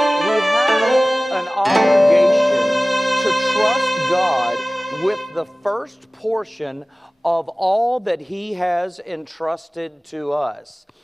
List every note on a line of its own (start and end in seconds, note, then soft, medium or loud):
0.00 0.65 D4 medium
0.00 0.22 C5 medium
0.21 0.30 D5 medium
0.28 0.37 E5 medium
0.36 0.68 D5 medium
0.67 0.92 A3 soft
0.67 0.88 C#5 medium
0.88 1.46 C5 medium
0.92 1.43 C4 soft
1.65 8.28 C3 soft
1.70 7.76 G3 soft
1.70 5.16 C5 medium
1.75 2.30 A3 medium
1.75 6.85 C4 soft
2.30 2.56 A#3 medium
2.56 2.83 B3 medium
2.83 5.19 C4 medium